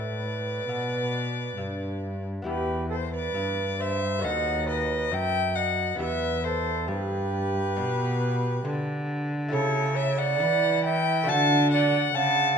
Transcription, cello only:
0.00 0.67 A2 medium
0.69 1.56 B2 medium
1.58 2.45 G2 medium
2.47 3.34 E2 medium
3.36 4.25 G2 medium
4.24 5.13 D#2 loud
5.12 5.98 F#2 medium
5.99 6.89 E2 medium
6.88 7.78 G2 medium
7.77 8.65 B2 loud
8.65 9.54 D3 medium
9.53 10.42 C#3 loud
10.40 11.30 E3 medium
11.28 12.14 D3 loud
12.15 12.57 C#3 medium

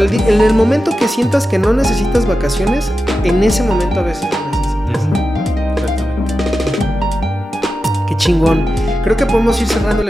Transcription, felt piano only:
0.00 0.15 G3 medium
0.00 0.20 C4 medium
0.00 0.21 D#4 medium
0.15 1.79 G3 medium
0.15 1.81 A#3 medium
0.22 1.82 D4 medium
1.80 3.04 G#3 medium
1.80 3.05 C4 medium
1.86 3.07 F4 medium
3.07 3.49 G#3 medium
3.07 3.50 C4 soft
3.07 3.51 D#4 medium
3.47 5.10 G3 medium
3.47 5.12 A#3 medium
3.53 5.14 D4 medium
5.12 6.15 G3 medium
5.12 6.16 C4 medium
5.18 6.18 D#4 medium
6.17 6.76 G3 medium
6.17 6.81 C4 soft
6.17 6.81 D#4 medium
6.77 8.41 G3 medium
6.77 8.43 A#3 medium
6.84 8.44 D4 medium
8.42 9.66 G#3 medium
8.42 9.67 C4 medium
8.49 9.69 F4 medium
9.69 10.03 G#3 medium
9.69 10.03 C4 medium
9.69 10.03 D#4 medium

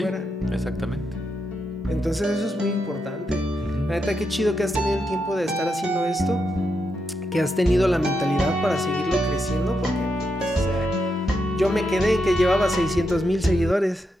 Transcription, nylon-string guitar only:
0.00 0.42 B2 medium
0.00 1.12 F#3 medium
0.00 0.78 A3 medium
0.00 0.44 D4 medium
0.08 1.82 A4 medium
0.43 1.86 F#2 medium
0.43 1.13 D4 medium
0.79 1.50 A3 medium
1.13 1.81 F#3 medium
1.13 1.81 D4 soft
1.51 1.86 A3 medium
1.87 3.30 B2 medium
1.87 3.26 B3 medium
2.24 3.26 D4 medium
2.59 3.26 G3 medium
2.95 4.37 F#4 medium
3.30 4.70 D3 medium
3.30 4.74 A3 medium
3.68 4.71 D4 medium
4.02 4.70 F#3 medium
4.39 4.74 F#4 medium
4.74 5.47 C#3 medium
4.74 6.20 A3 medium
5.11 6.57 C#4 medium
5.46 6.93 E3 medium
5.84 6.15 G4 medium
6.19 7.66 F#2 medium
6.19 7.62 A#3 medium
6.57 7.62 E4 medium
6.94 7.62 F#3 medium
7.32 7.63 A#4 medium
7.67 10.57 B2 medium
7.67 8.76 A4 medium
8.04 9.46 F#3 medium
8.40 9.83 A3 medium
8.76 8.94 F#4 medium
8.94 10.20 A4 medium
9.12 10.52 D4 medium
9.47 10.52 F#3 medium
9.85 11.29 A3 medium
10.21 10.53 A4 medium
10.57 13.45 F#2 medium
10.57 11.64 A4 medium
10.92 12.35 F#3 medium
11.30 12.71 A3 medium
11.65 13.07 A4 medium
12.01 13.71 E4 medium
12.36 13.40 F#3 medium
12.72 13.44 A3 medium
13.08 13.40 A4 medium
13.44 13.71 E3 medium
13.44 13.71 G4 medium

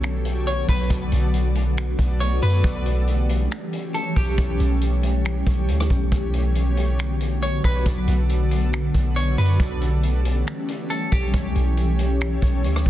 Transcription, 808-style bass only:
0.00 0.64 B1 loud
0.69 0.89 B1 loud
0.90 1.11 B1 loud
1.12 1.95 B1 loud
1.99 2.41 B1 loud
2.42 2.63 F#2 loud
2.64 3.48 B1 loud
4.16 4.37 B1 loud
4.38 4.59 B1 loud
4.60 5.43 B1 loud
5.47 5.70 B1 loud
5.68 5.89 D2 loud
5.90 6.11 B1 loud
6.12 7.60 B1 loud
7.64 7.85 B1 loud
7.86 8.07 B1 loud
8.08 8.91 B1 loud
8.94 9.36 B1 loud
9.38 9.59 F#2 loud
9.60 10.43 B1 loud
11.12 11.33 B1 loud
11.34 11.55 B1 loud
11.55 12.39 B1 loud
12.42 12.66 B1 loud
12.64 12.85 D2 loud
12.86 12.90 B1 loud

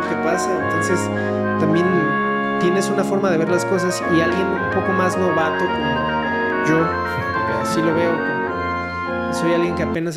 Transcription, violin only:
0.06 0.58 F#5 soft
0.59 1.17 F5 medium
1.15 1.75 D#5 soft
1.74 3.27 F5 soft
3.46 4.04 C#5 soft
4.03 4.57 F5 medium
4.58 5.13 G#5 medium
5.12 6.77 A#5 medium
6.79 7.36 C6 medium
7.35 7.91 A5 medium
7.90 8.48 A#5 medium
8.48 9.00 C6 medium
9.07 9.36 G#5 medium
9.35 9.63 A#5 soft
9.62 9.92 C6 soft

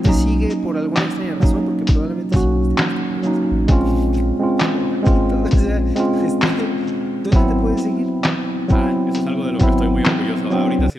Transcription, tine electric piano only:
0.04 0.90 F#3 loud
0.04 0.91 A#3 medium
0.04 0.92 C#4 loud
0.09 0.92 D#4 loud
1.40 1.99 F#3 loud
1.40 1.99 A#3 medium
1.40 2.00 C#4 medium
1.45 2.01 D#4 medium
2.32 2.90 F#3 medium
2.32 2.91 A#3 medium
2.32 2.91 C#4 medium
2.36 2.92 F#4 medium
3.23 3.54 F#3 medium
3.23 3.55 A#3 medium
3.23 3.55 C#4 medium
3.27 3.56 D#4 medium
3.68 4.11 G#3 medium
3.68 4.12 C4 medium
3.68 4.12 C#4 medium
3.72 4.13 F4 loud
4.39 4.81 G#3 medium
4.39 4.82 C4 medium
4.39 4.83 C#4 medium
4.43 4.84 F4 medium
5.02 5.62 G#3 medium
5.02 5.62 C4 medium
5.02 5.63 C#4 medium
5.07 5.64 F4 medium
5.95 6.81 G#3 medium
5.95 6.82 C4 medium
5.95 6.82 C#4 medium
5.99 6.83 F4 medium
7.32 8.17 F#3 loud
7.32 8.18 B3 medium
7.32 8.19 C4 medium
7.36 8.19 E4 loud
8.68 9.26 F#3 medium
8.68 9.27 B3 medium
8.68 9.28 C4 medium
8.72 9.28 E4 loud
9.59 10.17 F#3 medium
9.59 10.18 B3 medium
9.59 10.19 C4 medium
9.63 10.19 E4 loud
10.50 10.81 F#3 medium
10.50 10.82 B3 medium
10.50 10.83 C4 medium
10.55 10.83 D4 medium

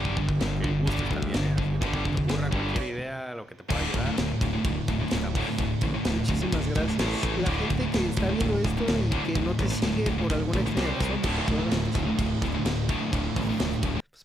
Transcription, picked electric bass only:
0.00 0.39 G1 medium
0.41 0.86 G1 medium
0.88 1.10 G1 medium
1.11 1.34 D2 medium
1.34 1.57 G1 loud
1.59 1.81 G1 medium
1.82 2.05 G1 loud
2.06 2.28 F1 medium
2.30 2.52 G1 medium
2.53 2.75 G1 medium
3.71 3.85 D1 loud
3.94 4.08 D1 medium
4.19 4.32 D1 medium
4.42 4.56 D1 medium
4.65 4.79 D1 medium
4.89 5.03 D1 medium
5.13 5.41 D1 loud
5.59 5.73 D1 loud
5.82 5.96 A1 medium
6.06 6.20 D1 medium
6.29 6.43 D1 medium
6.53 6.67 D1 loud
6.76 6.90 D1 medium
6.99 7.14 A1 loud
7.23 7.38 A1 loud
7.47 7.61 D1 loud
7.71 7.85 D1 medium
7.95 8.09 D1 medium
8.18 8.32 D1 medium
8.41 8.55 D1 medium
8.65 8.79 D1 loud
8.89 9.17 D1 loud
9.36 9.50 D1 medium
9.59 9.73 A1 medium
9.83 9.97 D1 medium
10.07 10.21 D1 medium
10.30 10.44 D1 medium
10.54 10.68 A#1 medium
10.77 10.91 C2 loud
11.01 11.15 C2 medium
11.24 11.38 D1 medium
11.49 11.62 D1 medium
11.72 11.86 D1 medium
11.96 12.10 D1 medium
12.19 12.33 D1 medium
12.43 12.57 D1 medium
12.65 12.94 D1 loud
13.13 13.27 D1 loud
13.36 13.50 A1 medium
13.61 13.74 D1 medium
13.84 13.98 D1 medium

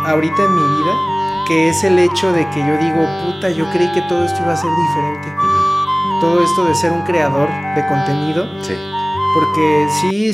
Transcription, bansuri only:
0.32 0.84 D6 loud
0.83 1.09 C6 medium
1.08 1.34 A#5 medium
1.33 1.59 C6 medium
1.57 1.85 A#5 medium
1.83 2.06 G#5 medium
2.07 2.13 C6 medium
2.12 2.34 A#5 medium
2.33 2.58 G#5 medium
2.59 3.31 G5 medium
3.60 3.65 A#5 medium
3.64 4.13 G#5 medium
4.12 4.64 G5 medium
4.63 4.68 C6 medium
4.67 5.12 A#5 medium
5.37 5.84 D6 medium
5.87 6.12 C6 medium
6.11 6.35 A#5 medium
6.36 6.63 C6 medium
6.61 6.88 A#5 medium
6.86 7.13 G#5 medium
7.11 7.39 A#5 medium
7.37 7.62 G#5 medium
7.63 8.36 G5 medium
8.92 9.19 A#5 medium
9.18 9.55 C6 loud
9.53 9.68 B5 medium
9.68 10.11 A#5 medium

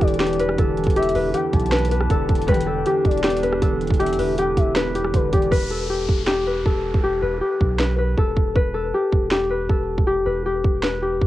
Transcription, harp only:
0.00 0.19 G4 medium
0.00 0.58 A4 medium
0.00 0.39 B4 loud
0.19 0.96 G4 loud
0.40 1.14 B4 medium
0.58 2.10 A4 medium
0.96 1.33 G4 loud
1.15 1.71 B4 medium
1.34 2.86 G4 medium
1.72 1.91 B4 medium
1.91 2.48 B4 medium
2.11 2.66 A4 medium
2.48 3.42 B4 loud
2.66 3.61 A4 medium
2.86 3.23 G4 medium
3.24 3.99 G4 loud
3.43 4.18 B4 medium
3.62 5.70 A4 medium
3.99 4.38 G4 loud
4.18 4.75 B4 medium
4.38 4.95 G4 medium
4.76 5.51 B4 loud
4.95 5.33 G4 medium
5.33 5.89 G4 medium
5.51 6.46 B4 loud
5.71 6.65 A4 medium
5.90 6.26 G4 medium
6.27 7.03 G4 loud
6.47 7.21 B4 medium
6.66 8.18 A4 medium
7.03 7.41 G4 loud
7.22 7.79 B4 medium
7.41 8.94 G4 medium
7.79 7.98 B4 medium
7.98 8.55 B4 medium
8.18 8.74 A4 medium
8.56 9.50 B4 loud
8.74 9.69 A4 medium
8.94 9.31 G4 medium
9.32 10.07 G4 loud
9.50 10.25 B4 medium
9.70 11.26 A4 medium
10.07 10.45 G4 loud
10.26 10.83 B4 medium
10.46 11.02 G4 medium
10.83 11.26 B4 loud
11.02 11.26 G4 medium

